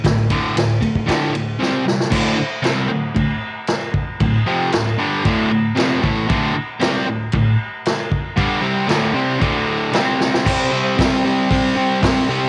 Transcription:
<<
  \new Staff \with { instrumentName = "Overdriven electric guitar" } { \clef bass \time 4/4 \key c \lydian \tempo 4 = 115 <d, a,>8 <d, a, d>8 <d, a,>8 <d, a,>8 <d, a, d>8 <d, a,>8 <c g c'>8 <c g>8 | <d, a, d>8 r8 <c g c'>8 <d, a,>8 <d, a,>8 r4. | <d, a,>8 <f, c f>8 <d, a,>8 <g, d g>8 <d, a, d>8 <d, a,>8 <f, c f>8 <a, e a>8 | <d, a, d>8 r8 <c g c'>8 <d, a,>8 <d, a,>8 r4. |
<g, d g>8 <c g c'>8 <d, a, d>8 <c g c'>8 <d, a, d>4 <c g c'>4 | <c g c'>8 <c g c'>8 <c g c'>8 <c g c'>8 <c g c'>8 <c g c'>8 <c g c'>8 <c g c'>8 | }
  \new DrumStaff \with { instrumentName = "Drums" } \drummode { \time 4/4 <bd cymr sn>8 <bd cymr>8 <cymr sn>8 <bd cymr>16 bd16 <bd cymr sn>8 cymr8 sn8 sn16 sn16 | <cymc bd>4 <cymc sn>4 <cymc bd>4 <cymc sn>8 bd8 | <cymc bd>4 <cymc sn>4 <cymc bd>4 <cymc sn>8 bd8 | <cymc bd>4 <cymc sn>4 <cymc bd>4 <cymc sn>8 bd8 |
<cymc bd>4 <cymc sn>4 <cymc bd>4 <cymc sn>8 sn16 sn16 | <cymc bd>4 <hho bd sn>4 <hho bd>4 <hho bd sn>4 | }
>>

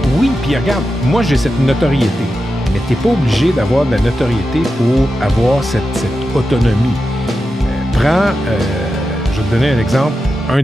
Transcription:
<<
  \new Staff \with { instrumentName = "String machine" } { \time 4/4 \key c \mixolydian \tempo 4 = 91 <bes d'' f'' c'''>1 | <g' c'' e'' c'''>1~ | <g' c'' e'' c'''>1 | <a' d'' f'' d'''>1 | }
  \new Staff \with { instrumentName = "Twelve-string acoustic guitar" } { \time 4/4 \key c \mixolydian g'8 g'4 a'8 g'8 a'8 g'8 a'8 | g'8 g'4 a'8 g'8 a'8 g'8 a'8 | g'8 g'4 a'8 g'8 a'8 g'8 a'8 | a'8 g'4 a'8 g'8 a'8 g'8 a'8 | }
  \new Staff \with { instrumentName = "Distorted electric guitar" } { \clef bass \time 4/4 \key c \mixolydian <bes, f bes>1 | <c g c'>1 | <c g c'>1 | <d a d'>1 | }
  \new Staff \with { instrumentName = "Overdriven electric guitar" } { \clef bass \time 4/4 \key c \mixolydian <bes, d f bes f'>2 <bes, d f bes f'>2 | <c g c' e'>2 <c g c' e'>2 | <c g c' e'>2 <c g c' e'>2 | <d f a d'>2 <d f a d'>2 | }
  \new Staff \with { instrumentName = "Fingered electric bass" } { \clef bass \time 4/4 \key c \mixolydian bes,,8 bes,,8 bes,,8 bes,,8 bes,,8 bes,,8 g,8 bes,,8 | c,8 c,8 c,8 c,8 c,8 c,8 bes,8 c,8 | c,8 c,8 c,8 c,8 c,8 c,8 bes,8 c,8 | d,8 d,8 d,8 d,8 d,8 d,8 c8 d,8 | }
  \new DrumStaff \with { instrumentName = "Drums" } \drummode { \time 4/4 <hho bd>4 <hho sn>4 <hho bd>4 <hho sn>4 | <hho bd>4 <hho sn>4 <hho bd>4 <hho sn>8 bd8 | <hho bd>4 <hho sn>4 <hho bd>4 <hho sn>8 bd8 | <hho bd>4 <hho sn>4 <hho bd>4 <hho sn>8 bd8 | }
>>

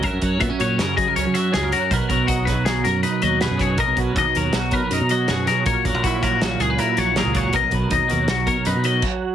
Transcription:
<<
  \new Staff \with { instrumentName = "Clean electric guitar" } { \time 5/4 \key b \major \tempo 4 = 160 e''8 cis''8 e''8 cis''8 ais'8 dis''8 cis''8 e''8 gis'8 ais'8 | b'8 ais'8 fis'8 b'8 gis'8 ais'8 b'8 dis''8 b'8 cis''8 | dis''8 b'8 dis''8 ais'8 fis'8 b'8 ais'8 dis''8 fis'8 ais'8 | cis''8 ais'8 fis'8 ais'8 fis'8 gis'8 ais'8 cis''8 ais'8 cis''8 |
dis''8 b'8 dis''8 ais'8 fis'8 cis''8 b'8 dis''8 r4 | }
  \new Staff \with { instrumentName = "Clean electric guitar" } { \clef bass \time 5/4 \key b \major << { ais'4 b16 cis'4~ cis'16 gis'16 ais'16 cis'4 gis'16 ais'8. | ais'4 dis'4. ais'8 dis'4 gis'4 | ais'4 dis'4. ais'8 dis'4 gis'4 | ais'4 e'4. gis'16 b'16 e'4 gis'4 |
ais'4 dis'4. ais'8 dis'4 r4 | } \\ { <fis, fis>8 fis4 fis8 cis4. fis8 fis,8 fis8 | b,8 fis4 fis8 fis4. fis8 b,8 fis8 | b,8 fis4 fis8 fis4. fis8 b,8 fis8 | ais,8 fis4 fis8 ais,4. fis8 ais,8 fis8 |
b,8 fis4 fis8 fis4. fis4. | } >> }
  \new Staff \with { instrumentName = "Fingered electric bass" } { \clef bass \time 5/4 \key b \major fis,16 fis,16 fis,8 ais,16 r16 ais,8 fis,8 fis16 r16 cis,16 fis8. cis,8 r8 | b,,16 r16 ais,,16 b,,4~ b,,16 b,,8 fis,8 r8 dis,8. fis,8. | b,,16 b,,16 b,,8 dis,16 r16 dis,8 b,,8 b,16 r16 fis,16 b,8. fis,8 r8 | ais,,16 r16 e,,16 ais,,4~ ais,,16 ais,,8 cis,8 r8 ais,,8. cis,8. |
b,,16 b,,16 b,,8 dis,16 r16 dis,8 b,,8 b,16 r16 fis,16 b,8. r4 | }
  \new DrumStaff \with { instrumentName = "Drums" } \drummode { \time 5/4 <hh bd>8 <hh bd>8 <hh bd>8 hh8 <hh sn>8 <hh bd>8 hh8 hh8 <hh sn>8 hh8 | <hh bd>8 <hh bd>8 <hh bd>8 <hh bd sn>8 <hh sn>8 <hh sn>8 hh8 hh8 <hh sn>8 <hh bd sn>8 | <hh bd>8 <hh bd>8 <hh bd>8 hh8 <hh sn>8 <hh bd>8 hh8 hh8 <hh sn>8 <hh sn>8 | <hh bd>8 <hh bd>8 <hh bd>8 <hh bd>8 <hh sn>8 hh8 hh8 hh8 <hh sn>8 <hh bd>8 |
<hh bd>8 <hh bd>8 <hh bd>8 hh8 <hh sn>8 <hh bd>8 hh8 hh8 <cymc bd>4 | }
>>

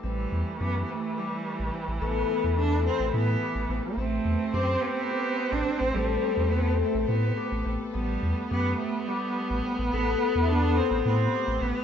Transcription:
<<
  \new Staff \with { instrumentName = "String section" } { \time 7/8 \key a \minor \tempo 4 = 107 <a g' a' b'>2.~ <a g' a' b'>8~ | <a g' a' b'>2.~ <a g' a' b'>8~ | <a g' a' b'>2.~ <a g' a' b'>8~ | <a g' a' b'>2.~ <a g' a' b'>8~ |
<a g' a' b'>2.~ <a g' a' b'>8~ | <a g' a' b'>2.~ <a g' a' b'>8 | }
  \new Staff \with { instrumentName = "Harp" } { \time 7/8 \key a \minor c'4 g'8 c'8 g'4 c'8 | a'8 b8 a'4 b8 g'8 c'8 | c'4 g'8 c'8 g'4 c'8 | a'8 b8 a'4 b8 g'8 c'8 |
b4 g'8 c'8 g'4 c'8 | a'8 b8 a'4 b8 g'8 c'8 | }
  \new Staff \with { instrumentName = "Cello" } { \time 7/8 \key a \minor g4 b16. b32 a8 g4~ g32 r16. | b4 d'8 c'8 b4~ b32 r16. | a4 c'8 b16 b4 d'8 c'16 | g4 b8 a8 b4~ b32 r16. |
g4 b8 a8 g4~ g32 r16. | b8.~ b32 e'32 d'8 c'8 c'4 b8 | }
  \new Staff \with { instrumentName = "Viola" } { \time 7/8 \key a \minor e2.~ e8~ | e2.~ e8 | c'2.~ c'8~ | c'2. r8 |
b2.~ b8~ | b2.~ b8 | }
  \new Staff \with { instrumentName = "Sub bass" } { \clef bass \time 7/8 \key a \minor a,,8 e,16 r16 fis,8 r4 r16 a,,16 r16 a,,16 | a,,8 r16 e,4 a,,16 a,8 r16 a,,16 a,,16 r16 | a,,8 e,16 r16 fis,8 r4 r16 a,,16 r16 a,,16 | a,,8 r16 e,4 a,,16 a,8 r16 a,,16 a,,16 r16 |
a,,8 e,16 r16 fis,8 r4 r16 a,,16 r16 a,,16 | a,,8 r16 e,4 a,,16 a,8 r16 a,,16 a,,16 r16 | }
>>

